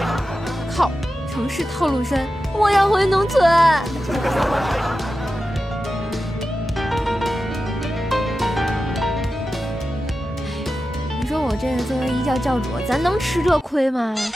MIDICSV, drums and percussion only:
0, 0, Header, 1, 2, 480
1, 0, Start_track
1, 0, Key_signature, 3, "major"
1, 0, Tempo, 566038
1, 875, Time_signature, 4, 2, 24, 8
1, 11540, End_track
2, 0, Start_track
2, 0, Title_t, "Drums"
2, 154, Note_on_c, 9, 36, 98
2, 154, Note_on_c, 9, 51, 49
2, 239, Note_off_c, 9, 36, 0
2, 239, Note_off_c, 9, 51, 0
2, 393, Note_on_c, 9, 51, 74
2, 394, Note_on_c, 9, 38, 121
2, 394, Note_on_c, 9, 54, 70
2, 478, Note_off_c, 9, 51, 0
2, 479, Note_off_c, 9, 38, 0
2, 479, Note_off_c, 9, 54, 0
2, 636, Note_on_c, 9, 51, 39
2, 721, Note_off_c, 9, 51, 0
2, 874, Note_on_c, 9, 36, 109
2, 875, Note_on_c, 9, 51, 65
2, 959, Note_off_c, 9, 36, 0
2, 960, Note_off_c, 9, 51, 0
2, 1117, Note_on_c, 9, 51, 45
2, 1202, Note_off_c, 9, 51, 0
2, 1352, Note_on_c, 9, 54, 70
2, 1354, Note_on_c, 9, 51, 55
2, 1355, Note_on_c, 9, 38, 106
2, 1436, Note_off_c, 9, 54, 0
2, 1439, Note_off_c, 9, 51, 0
2, 1440, Note_off_c, 9, 38, 0
2, 1594, Note_on_c, 9, 51, 41
2, 1679, Note_off_c, 9, 51, 0
2, 1831, Note_on_c, 9, 36, 100
2, 1832, Note_on_c, 9, 51, 65
2, 1916, Note_off_c, 9, 36, 0
2, 1917, Note_off_c, 9, 51, 0
2, 2072, Note_on_c, 9, 51, 50
2, 2073, Note_on_c, 9, 36, 94
2, 2157, Note_off_c, 9, 36, 0
2, 2157, Note_off_c, 9, 51, 0
2, 2311, Note_on_c, 9, 51, 75
2, 2312, Note_on_c, 9, 38, 108
2, 2312, Note_on_c, 9, 54, 72
2, 2396, Note_off_c, 9, 51, 0
2, 2397, Note_off_c, 9, 38, 0
2, 2397, Note_off_c, 9, 54, 0
2, 2554, Note_on_c, 9, 51, 44
2, 2639, Note_off_c, 9, 51, 0
2, 2793, Note_on_c, 9, 51, 62
2, 2878, Note_off_c, 9, 51, 0
2, 3036, Note_on_c, 9, 51, 44
2, 3121, Note_off_c, 9, 51, 0
2, 3272, Note_on_c, 9, 54, 69
2, 3274, Note_on_c, 9, 51, 61
2, 3275, Note_on_c, 9, 38, 108
2, 3357, Note_off_c, 9, 54, 0
2, 3359, Note_off_c, 9, 51, 0
2, 3360, Note_off_c, 9, 38, 0
2, 3514, Note_on_c, 9, 51, 47
2, 3599, Note_off_c, 9, 51, 0
2, 3753, Note_on_c, 9, 36, 98
2, 3753, Note_on_c, 9, 51, 67
2, 3837, Note_off_c, 9, 36, 0
2, 3838, Note_off_c, 9, 51, 0
2, 3992, Note_on_c, 9, 51, 46
2, 3994, Note_on_c, 9, 36, 92
2, 4077, Note_off_c, 9, 51, 0
2, 4079, Note_off_c, 9, 36, 0
2, 4233, Note_on_c, 9, 51, 73
2, 4235, Note_on_c, 9, 38, 121
2, 4235, Note_on_c, 9, 54, 67
2, 4318, Note_off_c, 9, 51, 0
2, 4320, Note_off_c, 9, 38, 0
2, 4320, Note_off_c, 9, 54, 0
2, 4475, Note_on_c, 9, 51, 39
2, 4560, Note_off_c, 9, 51, 0
2, 4715, Note_on_c, 9, 36, 116
2, 4715, Note_on_c, 9, 51, 64
2, 4800, Note_off_c, 9, 36, 0
2, 4800, Note_off_c, 9, 51, 0
2, 4959, Note_on_c, 9, 51, 44
2, 5044, Note_off_c, 9, 51, 0
2, 5193, Note_on_c, 9, 54, 69
2, 5196, Note_on_c, 9, 38, 106
2, 5196, Note_on_c, 9, 51, 59
2, 5278, Note_off_c, 9, 54, 0
2, 5280, Note_off_c, 9, 51, 0
2, 5281, Note_off_c, 9, 38, 0
2, 5435, Note_on_c, 9, 51, 44
2, 5519, Note_off_c, 9, 51, 0
2, 5671, Note_on_c, 9, 51, 70
2, 5673, Note_on_c, 9, 36, 98
2, 5756, Note_off_c, 9, 51, 0
2, 5757, Note_off_c, 9, 36, 0
2, 5912, Note_on_c, 9, 51, 50
2, 5914, Note_on_c, 9, 36, 93
2, 5997, Note_off_c, 9, 51, 0
2, 5999, Note_off_c, 9, 36, 0
2, 6154, Note_on_c, 9, 51, 68
2, 6155, Note_on_c, 9, 38, 118
2, 6155, Note_on_c, 9, 54, 70
2, 6239, Note_off_c, 9, 51, 0
2, 6240, Note_off_c, 9, 38, 0
2, 6240, Note_off_c, 9, 54, 0
2, 6397, Note_on_c, 9, 51, 42
2, 6482, Note_off_c, 9, 51, 0
2, 6637, Note_on_c, 9, 51, 65
2, 6722, Note_off_c, 9, 51, 0
2, 6879, Note_on_c, 9, 51, 49
2, 6964, Note_off_c, 9, 51, 0
2, 7117, Note_on_c, 9, 54, 74
2, 7120, Note_on_c, 9, 38, 115
2, 7120, Note_on_c, 9, 51, 59
2, 7202, Note_off_c, 9, 54, 0
2, 7205, Note_off_c, 9, 38, 0
2, 7205, Note_off_c, 9, 51, 0
2, 7356, Note_on_c, 9, 51, 43
2, 7441, Note_off_c, 9, 51, 0
2, 7595, Note_on_c, 9, 51, 70
2, 7680, Note_off_c, 9, 51, 0
2, 7833, Note_on_c, 9, 51, 51
2, 7836, Note_on_c, 9, 36, 108
2, 7918, Note_off_c, 9, 51, 0
2, 7921, Note_off_c, 9, 36, 0
2, 8076, Note_on_c, 9, 51, 72
2, 8078, Note_on_c, 9, 38, 122
2, 8078, Note_on_c, 9, 54, 70
2, 8161, Note_off_c, 9, 51, 0
2, 8162, Note_off_c, 9, 38, 0
2, 8162, Note_off_c, 9, 54, 0
2, 8320, Note_on_c, 9, 51, 39
2, 8405, Note_off_c, 9, 51, 0
2, 8557, Note_on_c, 9, 36, 114
2, 8559, Note_on_c, 9, 51, 63
2, 8642, Note_off_c, 9, 36, 0
2, 8643, Note_off_c, 9, 51, 0
2, 8800, Note_on_c, 9, 51, 47
2, 8885, Note_off_c, 9, 51, 0
2, 9037, Note_on_c, 9, 54, 76
2, 9039, Note_on_c, 9, 51, 59
2, 9040, Note_on_c, 9, 38, 110
2, 9122, Note_off_c, 9, 54, 0
2, 9124, Note_off_c, 9, 51, 0
2, 9125, Note_off_c, 9, 38, 0
2, 9277, Note_on_c, 9, 51, 46
2, 9362, Note_off_c, 9, 51, 0
2, 9515, Note_on_c, 9, 36, 96
2, 9515, Note_on_c, 9, 51, 70
2, 9600, Note_off_c, 9, 36, 0
2, 9600, Note_off_c, 9, 51, 0
2, 9756, Note_on_c, 9, 36, 106
2, 9756, Note_on_c, 9, 51, 53
2, 9841, Note_off_c, 9, 36, 0
2, 9841, Note_off_c, 9, 51, 0
2, 9995, Note_on_c, 9, 51, 68
2, 9996, Note_on_c, 9, 38, 116
2, 9996, Note_on_c, 9, 54, 68
2, 10080, Note_off_c, 9, 51, 0
2, 10081, Note_off_c, 9, 38, 0
2, 10081, Note_off_c, 9, 54, 0
2, 10238, Note_on_c, 9, 51, 43
2, 10323, Note_off_c, 9, 51, 0
2, 10478, Note_on_c, 9, 51, 66
2, 10563, Note_off_c, 9, 51, 0
2, 10719, Note_on_c, 9, 51, 44
2, 10804, Note_off_c, 9, 51, 0
2, 10954, Note_on_c, 9, 54, 71
2, 10957, Note_on_c, 9, 38, 108
2, 10957, Note_on_c, 9, 51, 57
2, 11039, Note_off_c, 9, 54, 0
2, 11041, Note_off_c, 9, 51, 0
2, 11042, Note_off_c, 9, 38, 0
2, 11196, Note_on_c, 9, 51, 44
2, 11281, Note_off_c, 9, 51, 0
2, 11433, Note_on_c, 9, 36, 101
2, 11433, Note_on_c, 9, 51, 72
2, 11518, Note_off_c, 9, 36, 0
2, 11518, Note_off_c, 9, 51, 0
2, 11540, End_track
0, 0, End_of_file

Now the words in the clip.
靠，城市套路深，我要回农村。你说我这个作为一教教主，咱能吃这亏吗？